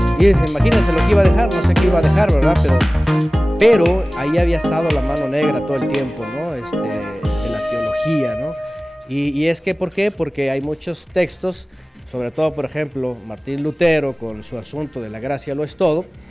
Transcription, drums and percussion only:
0.07 shaker medium
0.20 kick loud
0.20 closed hi-hat medium
0.20 shaker medium
0.33 shaker medium
0.47 open hi-hat medium
0.47 shaker medium
0.60 shaker medium
0.72 kick loud
0.72 snare medium
0.72 clap loud
0.72 closed hi-hat medium
0.72 shaker medium
0.86 shaker soft
0.99 clap medium
0.99 open hi-hat medium
0.99 shaker medium
1.12 shaker medium
1.25 kick loud
1.25 closed hi-hat medium
1.25 shaker medium
1.38 shaker medium
1.51 open hi-hat medium
1.51 shaker medium
1.64 shaker medium
1.76 kick loud
1.76 snare medium
1.76 clap loud
1.76 closed hi-hat medium
1.76 shaker medium
1.90 shaker medium
2.03 open hi-hat medium
2.03 shaker medium
2.16 shaker medium
2.29 kick loud
2.29 closed hi-hat medium
2.29 shaker medium
2.42 shaker medium
2.56 open hi-hat medium
2.56 shaker medium
2.68 shaker medium
2.81 kick loud
2.81 snare medium
2.81 clap loud
2.81 closed hi-hat medium
2.81 shaker medium
2.95 shaker soft
3.08 clap medium
3.08 open hi-hat medium
3.08 shaker medium
3.21 shaker medium
3.34 kick loud
3.34 closed hi-hat medium
3.60 closed hi-hat medium
3.86 finger snap loud
3.86 kick loud
3.86 closed hi-hat medium
4.12 closed hi-hat medium
4.38 kick loud
4.38 closed hi-hat medium
4.64 closed hi-hat medium
4.90 finger snap loud
4.90 kick loud
4.90 closed hi-hat medium
5.16 closed hi-hat medium
5.94 finger snap loud
7.25 kick loud
7.25 crash medium

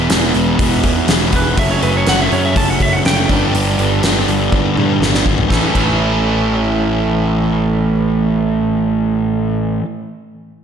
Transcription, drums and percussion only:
0.10 snare loud
0.10 open hi-hat medium
0.34 open hi-hat soft
0.59 kick loud
0.59 open hi-hat medium
0.83 kick medium
0.83 open hi-hat soft
1.08 snare loud
1.08 open hi-hat medium
1.33 kick medium
1.33 open hi-hat soft
1.57 kick medium
1.57 open hi-hat medium
1.83 open hi-hat soft
2.07 snare loud
2.07 open hi-hat medium
2.32 open hi-hat soft
2.56 kick medium
2.56 open hi-hat medium
2.80 kick medium
2.80 open hi-hat soft
3.05 snare loud
3.05 open hi-hat medium
3.29 kick medium
3.29 open hi-hat soft
3.55 open hi-hat medium
3.79 open hi-hat soft
4.03 snare loud
4.03 open hi-hat medium
4.28 open hi-hat soft
4.52 kick loud
4.52 high tom soft
4.77 mid tom medium
5.02 snare medium
5.14 snare medium
5.26 kick medium
5.38 floor tom medium
5.50 kick medium
5.50 snare medium
5.75 kick medium
5.75 crash medium

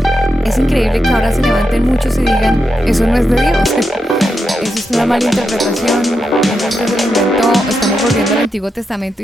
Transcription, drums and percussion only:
0.04 tambourine medium
1.15 tambourine medium
2.26 tambourine medium
3.38 tambourine medium
3.65 closed hi-hat medium
3.82 closed hi-hat medium
4.21 snare loud
4.21 closed hi-hat medium
4.37 closed hi-hat soft
4.49 snare soft
4.49 tambourine medium
4.65 snare soft
4.65 closed hi-hat soft
4.77 closed hi-hat medium
4.93 closed hi-hat medium
5.21 closed hi-hat soft
5.32 snare loud
5.32 closed hi-hat medium
5.49 closed hi-hat medium
5.60 tambourine medium
5.76 closed hi-hat soft
5.88 closed hi-hat medium
6.04 closed hi-hat medium
6.43 snare loud
6.43 closed hi-hat medium
6.59 closed hi-hat medium
6.71 tambourine medium
6.87 snare soft
6.87 closed hi-hat soft
6.99 closed hi-hat medium
7.15 closed hi-hat medium
7.43 closed hi-hat soft
7.54 snare loud
7.54 closed hi-hat medium
7.71 closed hi-hat medium
7.82 tambourine medium
7.98 closed hi-hat soft
8.01 closed hi-hat soft
8.06 kick loud
8.06 closed hi-hat soft
8.10 closed hi-hat medium
8.16 closed hi-hat soft
8.19 closed hi-hat soft
8.26 closed hi-hat medium

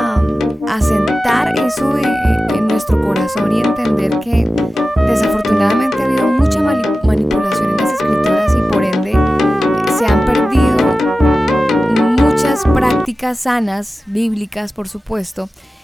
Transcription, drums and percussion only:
0.07 davul high soft
0.16 davul low medium
0.29 davul high soft
0.41 davul high medium
0.50 davul high soft
0.81 davul low medium
1.08 davul high medium
1.29 davul high medium
1.43 davul high soft
1.57 davul high medium
1.77 davul high medium
1.91 davul high soft
2.03 davul high medium
2.25 davul low medium
2.50 davul high medium
2.70 davul high medium
2.79 davul high soft
2.89 davul low medium
3.16 davul high medium
3.37 davul high medium
3.51 davul high soft
3.64 davul high medium
3.85 davul high medium
3.99 davul high soft
4.12 davul high medium
4.33 davul low medium
4.46 davul high soft
4.58 davul high medium
4.77 davul high medium
4.96 davul low medium
5.23 davul high medium
5.45 davul high medium
5.57 davul high soft
5.70 davul high medium
5.92 davul high medium
6.05 davul high soft
6.18 davul high medium
6.39 davul low medium
6.51 davul high soft
6.84 davul high medium
6.95 davul high soft
7.04 davul low medium
7.18 davul high soft
7.31 davul high medium
7.52 davul high medium
7.65 davul high soft
7.79 davul high medium
7.90 davul high soft
8.00 davul high medium
8.13 davul high soft
8.26 davul high medium
8.37 davul high soft
8.48 davul low medium
8.73 davul high medium
8.93 davul high medium
9.03 davul high soft
9.14 davul low medium
9.27 davul high soft
9.40 davul high medium
9.62 davul high medium
9.75 davul high soft
9.87 davul high medium
10.08 davul high medium
10.08 davul low medium
10.22 davul high soft
10.35 davul high medium
10.55 davul low loud
10.68 davul high soft
10.79 davul high medium
10.91 davul high soft
11.00 davul high medium
11.20 davul low loud
11.34 davul high soft
11.48 davul high medium
11.69 davul high medium
11.83 davul high soft
11.96 davul high medium
12.18 davul high medium
12.18 davul low medium
12.33 davul high soft
12.45 davul high medium
12.65 davul low loud
12.90 davul high medium
13.00 davul high soft

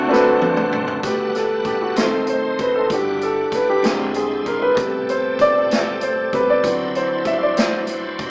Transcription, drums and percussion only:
0.13 snare medium
0.42 high tom medium
0.57 mid tom medium
0.72 mid tom medium
0.87 floor tom medium
1.03 kick medium
1.03 closed hi-hat medium
1.35 snare soft
1.35 closed hi-hat soft
1.65 kick medium
1.65 closed hi-hat soft
1.96 snare medium
1.96 closed hi-hat medium
2.27 closed hi-hat soft
2.59 kick medium
2.59 closed hi-hat soft
2.90 kick medium
2.90 closed hi-hat medium
3.21 closed hi-hat soft
3.52 kick medium
3.52 snare soft
3.52 closed hi-hat soft
3.84 snare medium
3.84 closed hi-hat medium
4.14 closed hi-hat soft
4.46 kick medium
4.46 closed hi-hat soft
4.77 kick loud
4.77 closed hi-hat medium
5.09 closed hi-hat soft
5.39 kick medium
5.39 closed hi-hat soft
5.71 snare medium
5.71 closed hi-hat medium
6.01 closed hi-hat medium
6.33 kick medium
6.33 closed hi-hat soft
6.64 kick medium
6.64 closed hi-hat medium
6.95 closed hi-hat soft
7.25 kick medium
7.25 closed hi-hat soft
7.57 snare medium
7.57 closed hi-hat medium
7.87 closed hi-hat medium
8.19 kick medium
8.19 closed hi-hat soft

